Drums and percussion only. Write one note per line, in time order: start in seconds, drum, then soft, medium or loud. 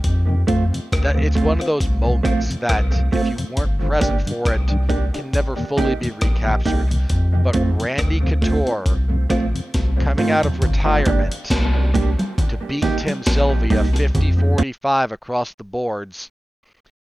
0.04 kick loud
0.04 closed hi-hat medium
0.48 kick medium
0.48 closed hi-hat medium
0.74 closed hi-hat medium
0.92 kick loud
0.92 cross-stick loud
0.92 closed hi-hat medium
1.37 kick medium
1.37 closed hi-hat medium
1.61 closed hi-hat soft
1.80 kick loud
1.80 closed hi-hat medium
2.25 kick medium
2.25 cross-stick medium
2.25 closed hi-hat medium
2.51 closed hi-hat soft
2.69 kick loud
2.69 cross-stick loud
2.69 closed hi-hat medium
3.13 kick medium
3.13 open hi-hat medium
3.38 closed hi-hat medium
3.57 kick medium
3.57 closed hi-hat medium
4.01 kick medium
4.01 closed hi-hat medium
4.27 closed hi-hat medium
4.45 kick loud
4.45 cross-stick loud
4.45 closed hi-hat medium
4.90 kick medium
4.90 closed hi-hat medium
5.14 closed hi-hat soft
5.33 kick loud
5.33 closed hi-hat medium
5.78 kick medium
5.78 cross-stick soft
5.78 closed hi-hat medium
6.03 closed hi-hat soft
6.21 kick loud
6.21 cross-stick loud
6.21 closed hi-hat medium
6.66 kick loud
6.66 open hi-hat medium
6.91 closed hi-hat medium
7.10 kick medium
7.10 closed hi-hat medium
7.53 kick medium
7.53 closed hi-hat medium
7.80 closed hi-hat medium
7.98 kick loud
7.98 cross-stick medium
7.98 closed hi-hat medium
8.42 kick medium
8.42 open hi-hat medium
8.67 closed hi-hat soft
8.86 kick loud
8.86 closed hi-hat medium
9.30 kick medium
9.30 cross-stick medium
9.30 closed hi-hat medium
9.56 closed hi-hat soft
9.74 kick loud
9.74 snare medium
9.74 closed hi-hat medium
10.18 mid tom medium
10.18 open hi-hat medium
10.43 closed hi-hat soft
10.43 floor tom medium
10.62 kick loud
10.62 closed hi-hat medium
10.62 low conga medium
11.06 kick loud
11.06 closed hi-hat medium
11.32 closed hi-hat medium
11.50 kick loud
11.50 snare loud
11.50 closed hi-hat medium
11.95 kick loud
11.95 closed hi-hat medium
11.95 high conga medium
12.19 closed hi-hat soft
12.19 high conga medium
12.38 kick loud
12.38 closed hi-hat medium
12.38 low conga medium
12.82 kick medium
12.82 snare medium
12.82 closed hi-hat medium
12.82 low conga medium
13.07 closed hi-hat soft
13.07 high conga medium
13.26 kick loud
13.26 snare loud
13.26 closed hi-hat medium
13.70 kick loud
13.70 open hi-hat medium
13.70 high conga medium
13.96 closed hi-hat medium
14.15 kick medium
14.15 closed hi-hat medium
14.15 low conga medium
14.58 kick medium
14.58 closed hi-hat medium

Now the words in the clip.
that it's one of those moments that if you weren't present for it can never fully be recaptured. But Randy Couture coming out of retirement to beat Tim Sylvia 50 45 across the boards